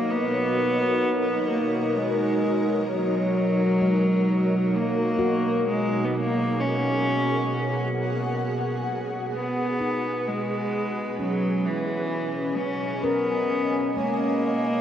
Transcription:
0.00 2.85 B2 medium
0.00 0.13 A#3 loud
0.00 5.64 D#4 medium
0.00 2.86 F#4 medium
0.00 6.75 F#4 medium
0.00 8.40 A#4 medium
0.00 6.74 C#5 medium
0.00 6.75 D#5 medium
0.11 1.49 B3 loud
1.50 1.98 A#3 medium
1.96 2.91 G#3 medium
2.87 14.81 B2 medium
2.87 4.78 F#3 loud
2.87 14.81 F#4 medium
3.81 5.37 G#3 medium
4.76 5.66 A#3 loud
5.19 8.15 F#3 medium
5.19 8.15 F#4 medium
5.66 6.06 G#3 loud
5.66 12.20 G#4 medium
6.04 6.15 B3 medium
6.14 6.61 A#3 loud
6.60 7.96 C#4 loud
6.89 9.52 F#5 medium
9.19 12.29 B4 medium
9.35 10.29 B3 loud
9.80 11.37 D#4 soft
10.28 11.19 G#3 medium
11.18 11.66 F#3 medium
11.18 14.81 C#4 medium
11.18 14.15 C#4 soft
11.65 12.58 E3 medium
11.74 14.81 C#5 medium
12.29 14.81 D#5 medium
12.45 14.81 G#5 medium
12.57 13.05 C#4 medium
13.03 13.97 B3 medium
13.03 14.81 A#4 medium
13.96 14.81 G#3 medium
13.96 14.81 A#3 loud
13.96 14.81 D#4 medium
14.36 14.81 A#4 medium
14.50 14.81 F#4 medium

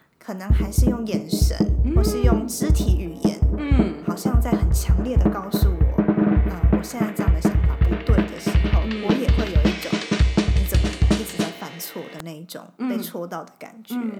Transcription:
0.50 kick loud
0.50 ride medium
0.60 snare soft
0.68 ride medium
0.78 kick medium
0.87 snare loud
0.87 open hi-hat medium
1.05 ride medium
1.14 snare medium
1.23 ride medium
1.32 snare soft
1.41 kick medium
1.41 ride medium
1.60 snare loud
1.60 ride medium
1.69 kick loud
1.78 kick medium
1.78 ride medium
1.87 ride soft
1.96 kick loud
1.96 ride medium
2.06 snare soft
2.14 ride medium
2.24 kick medium
2.32 snare loud
2.32 ride medium
2.52 ride medium
2.61 snare soft
2.69 kick loud
2.69 ride medium
2.79 snare soft
2.87 kick medium
2.87 ride medium
2.97 ride soft
3.06 ride medium
3.24 snare loud
3.24 ride medium
3.42 kick loud
3.42 ride medium
3.52 snare soft
3.61 ride medium
3.71 kick medium
3.78 snare loud
3.78 open hi-hat medium
3.98 ride medium
4.08 snare soft
4.16 ride medium
4.25 snare soft
4.33 kick medium
4.33 ride medium
4.52 snare loud
4.52 ride medium
4.62 kick loud
4.71 kick medium
4.71 ride medium
4.79 ride soft
4.88 kick loud
4.88 ride medium
4.98 snare soft
5.07 ride medium
5.16 kick medium
5.25 snare loud
5.25 ride medium
5.43 ride medium
5.54 snare soft
5.62 kick loud
5.62 ride medium
5.81 kick medium
5.81 ride medium
5.90 ride soft
5.98 snare medium
5.98 open hi-hat medium
6.08 snare loud
6.08 open hi-hat medium
6.17 snare medium
6.17 open hi-hat medium
6.21 snare medium
6.21 open hi-hat medium
6.26 snare medium
6.26 open hi-hat medium
6.31 snare medium
6.31 open hi-hat medium
6.35 kick loud
6.35 ride medium
6.45 snare soft
6.54 ride medium
6.63 kick medium
6.72 snare loud
6.72 open hi-hat medium
6.90 ride medium
7.00 snare medium
7.09 ride medium
7.19 snare soft
7.27 kick medium
7.27 ride medium
7.45 snare loud
7.45 ride medium
7.55 kick loud
7.63 kick medium
7.63 ride medium
7.73 ride soft
7.81 kick medium
7.81 ride medium
7.91 snare soft
8.00 ride medium
8.09 kick medium
8.18 snare loud
8.18 ride medium
8.38 ride medium
8.46 snare soft
8.55 kick loud
8.55 ride medium
8.64 snare soft
8.73 kick medium
8.73 ride medium
8.82 ride soft
8.91 ride medium
9.09 snare loud
9.09 ride medium
9.28 kick loud
9.28 ride medium
9.38 snare soft
9.46 ride medium
9.55 kick medium
9.65 snare loud
9.65 open hi-hat medium
9.83 ride medium
9.92 snare soft
10.01 ride medium
10.11 snare soft
10.19 kick loud
10.19 ride medium
10.37 snare loud
10.37 ride medium
10.48 kick medium
10.56 kick medium
10.56 ride medium
10.66 ride soft
10.74 kick loud
10.74 ride medium
10.84 snare soft
10.93 ride medium
11.02 kick loud
11.11 snare loud
11.11 ride medium
11.29 ride medium
11.39 snare soft

